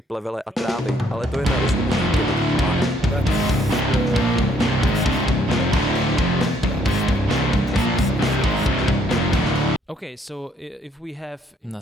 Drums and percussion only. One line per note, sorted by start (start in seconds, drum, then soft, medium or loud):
0.56 snare medium
0.68 snare medium
0.79 high tom medium
0.89 high tom medium
1.00 mid tom medium
1.24 floor tom medium
1.34 floor tom loud
1.46 kick loud
1.46 crash medium
1.69 kick loud
1.69 crash medium
1.91 snare loud
1.91 crash medium
2.14 kick loud
2.14 crash medium
2.27 snare soft
2.37 crash medium
2.59 kick loud
2.59 crash medium
2.81 snare loud
2.81 crash medium
3.04 kick medium
3.04 crash medium
3.27 kick loud
3.27 crash medium
3.39 snare soft
3.49 kick loud
3.49 crash medium
3.72 snare loud
3.72 crash medium
3.94 kick medium
3.94 crash medium
4.05 snare soft
4.16 kick loud
4.16 crash medium
4.38 kick medium
4.38 crash medium
4.60 snare loud
4.60 crash medium
4.83 kick loud
4.83 crash medium
5.06 kick loud
5.06 crash medium
5.28 kick loud
5.28 crash medium
5.51 snare loud
5.51 crash medium
5.73 kick loud
5.73 crash loud
5.95 crash medium
6.18 kick loud
6.18 crash medium
6.41 snare loud
6.41 crash medium
6.63 kick loud
6.63 crash medium
6.85 kick loud
6.85 crash medium
7.08 kick loud
7.08 crash medium
7.30 snare loud
7.30 crash medium
7.53 kick medium
7.53 crash medium
7.66 snare soft
7.76 kick loud
7.76 crash medium
7.99 kick medium
7.99 crash medium
8.22 snare loud
8.22 crash medium
8.44 kick medium
8.44 crash medium
8.66 kick loud
8.66 crash medium
8.77 snare soft
8.88 kick medium
8.88 crash medium
9.10 snare loud
9.10 crash medium
9.33 kick loud
9.33 crash loud
9.45 snare soft
9.55 crash medium